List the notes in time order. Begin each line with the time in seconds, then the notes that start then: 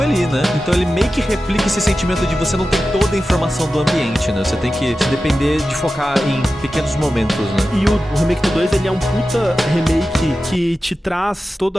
Already playing: G#1 B1 G#2 D#3 F#3 G#3 B3 D#4 F#4 G#4 B4 D#5 F#5 G#5 D#6
0.15 F#3 B3 D#4 G#4, closed hi-hat, shaker
0.30 closed hi-hat
0.44 F#3 G#3 B3 D#4 F#4 G#4 B4 D#5, snare, closed hi-hat, shaker
0.73 D#2 F#3 B3 D#4 G#4, kick, closed hi-hat, shaker
0.87 shaker
1.01 E1 E2 E3 G#3 B3 E4 G#4 B4 E5 E6, kick, closed hi-hat, shaker
1.30 B3 E4 G#4, closed hi-hat, shaker
1.44 closed hi-hat, shaker
1.58 G#3 B3 E4 G#4 B4 C#5, snare, closed hi-hat, shaker
1.86 E1 B3 E4 G#4, kick, closed hi-hat, shaker
2.01 closed hi-hat
2.15 E1 E3 G#3 B3 E4 G#4 B4 E5, closed hi-hat, shaker
2.44 E1 B3 E4 G#4, closed hi-hat, shaker
2.58 closed hi-hat
2.72 G#3 B3 E4 G#4 B4 E5, snare, closed hi-hat, shaker
3.01 A#1 B3 E4 G#4, kick, snare, closed hi-hat, shaker
3.17 shaker
3.29 B1 B2 D#3 F#3 C#4 D#4 B4 D#5 F#5 C#6, kick, closed hi-hat, shaker
3.59 F#3 C#4 D#4 B4, closed hi-hat, shaker
3.73 closed hi-hat, shaker
3.87 F#3 C#4 D#4 B4 D#5, snare, closed hi-hat, shaker
4.16 D#2 F#3 C#4 D#4 B4, kick, closed hi-hat, shaker
4.44 D#2 B2 D#3 F#3 C#4 D#4 B4 C#5, closed hi-hat, shaker
4.72 F#3 C#4 D#4 B4, closed hi-hat, shaker
4.87 closed hi-hat
5.01 F#3 C#4 D#4 B4 D#5, snare, closed hi-hat, shaker
5.30 C#2 C#3 G#3 C#4 E4 G#4 C#5 E5, kick, closed hi-hat, shaker
5.45 shaker
5.58 C#3 G#3 C#4 E4 G#4, closed hi-hat, shaker
5.87 C#4 E4 G#4, closed hi-hat, shaker
6.02 closed hi-hat, shaker
6.16 G#3 C#4 E4 G#4 C#5 D#5, snare, closed hi-hat, shaker
6.44 C#2 C#4 E4 G#4, kick, closed hi-hat, shaker
6.59 closed hi-hat, shaker
6.72 C#2 C#3 G#3 C#4 E4 G#4 C#5 E5, closed hi-hat, shaker
7.01 C#2 C#4 E4 G#4, closed hi-hat, shaker
7.15 closed hi-hat
7.29 A#1 G#3 C#4 E4 G#4 C#5 E5, snare, closed hi-hat, shaker
7.58 G#1 C#4 E4 G#4, kick, snare, closed hi-hat, shaker
7.73 shaker
7.87 G#1 G#2 D#3 F#3 G#3 B3 D#4 F#4 G#4 B4 D#5 F#5 B5, kick, closed hi-hat, shaker
8.14 F#3 B3 D#4 G#4, closed hi-hat, shaker
8.30 closed hi-hat, shaker
8.44 F#3 G#3 B3 D#4 F#4 G#4 B4 C#5, snare, closed hi-hat, shaker
8.72 B1 F#3 B3 D#4 G#4, kick, closed hi-hat, shaker
9.01 B1 G#2 D#3 F#3 G#3 B3 D#4 F#4 G#4 B4 D#5, closed hi-hat, shaker
9.29 F#3 B3 D#4 G#4, closed hi-hat, shaker
9.44 closed hi-hat
9.58 F#3 G#3 B3 D#4 F#4 G#4 B4 D#5, snare, closed hi-hat, shaker
9.87 D#2 F#3 B3 D#4 G#4, kick, closed hi-hat, shaker
10.01 snare, shaker
10.15 E1 E2 E3 G#3 B3 E4 G#4 B4 E5, kick, closed hi-hat, shaker
10.44 B3 E4 G#4, closed hi-hat, shaker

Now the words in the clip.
ali, né? Então ele meio que replica esse sentimento de você não tem toda a informação do ambiente, né? Você tem que se depender de focar em pequenos momentos, né? E o, o remake do 2, ele é um puta remake que te traz todo